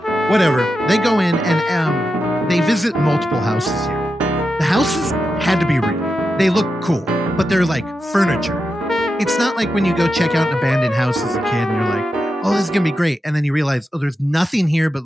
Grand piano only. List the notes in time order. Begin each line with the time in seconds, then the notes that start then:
0.08 A2 G3 B3 C#4 E4
0.43 A2 G3 B3 C#4 G4
0.80 A2 G3 B3 C#4 E4
1.33 A2 G3 B3 C#4 D#4
1.87 B2 F#3 G#3 C#4 D#4
2.13 B2 F#3 G#3 C#4 D#4
2.23 B2 F#3 G#3 C#4 D#4
2.41 B2 F#3 G#3 C#4 D#4
2.95 G#2 F#3 A#3 B3 D#4
3.31 G#2 F#3 A#3 B3 D#4
3.66 C#2 F3 G#3 B3 D#4
4.20 C#2 F3 G#3 B3 D#4
4.75 D#2 A#2 F3 G3 A3 D4
5.02 D#2 A#2 F3 G3 A3 D4
5.10 D#2 A#2 F3 G3 A3 D4
5.28 D#2 A#2 F3 G3 A3 D4
5.82 F#2 E3 G#3 A#3 C#4
6.18 F#2 E3 G#3 A#3 E4
6.54 A#2 F3 G#3 C4 D4
7.07 A#2 F3 G#3 C4 D4
7.26 D#2 F3 G3 A#3 D4
8.26 D#2 F3 G3 A#3 D4
8.45 D#2 F3 G3 A#3 D4
8.80 G#3 A#3 C#4 E4
8.98 G#3 A#3 C#4 E4
9.26 G#3 A#3 C#4 E4
9.62 D#2 G3 A#3 C#4 F4
9.80 D#2 G3 A#3 C#4 F4
10.16 G#2 A#3 B3 D#4 F#4
11.16 G#2 A#3 B3 D#4 F4
11.34 G#2 A#3 B3 D#4 F#4
11.69 B3 D4 F4 G4
11.87 B3 D4 F4 G4
12.13 B3 D4 F4 G4
12.50 B3 D4 F4 G4
12.68 B3 D4 F4 G4